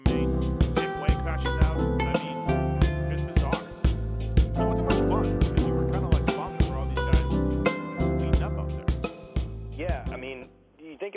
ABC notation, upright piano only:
X:1
M:4/4
L:1/16
Q:"Swing 16ths" 1/4=87
K:C
V:1 name="Upright piano"
[E,B,CG]6- [E,B,CG] z3 [E,B,CA]4 [F,CFGe]2- | [F,CFGe]4- [F,CFGe] z4 z [F,CAe]2 [F,A,B,DG]4 | [_E,=E,B,CG]6- [_E,=E,B,CG] z3 [E,G,CD]4 [F,CEG]2- | [F,CEG]4- [F,CEG] z4 z [F,CEG]2 [F,B,DG]4 |]